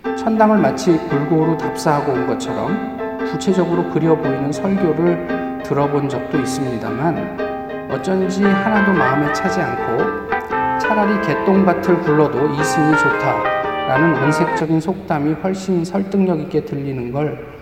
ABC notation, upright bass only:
X:1
M:4/4
L:1/8
Q:"Swing" 1/4=115
K:C
V:1 name="Upright bass" clef=bass
z8 | z8 | C,,4 _E,,4 | C,,4 _E,,4 |
C,, z3 G,,2 G,, z | C,, z3 G,,2 G,, z | C,, z3 _E,,2 E,, z |]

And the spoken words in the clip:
천당을 마치 골고루 답사하고 온 것처럼 구체적으로 그려 보이는 설교를 들어본 적도 있습니다만 어쩐지 하나도 마음에 차지 않고 차라리 개똥밭을 굴러도 이승이 좋다라는 원색적인 속담이 훨씬 설득력 있게 들리는 걸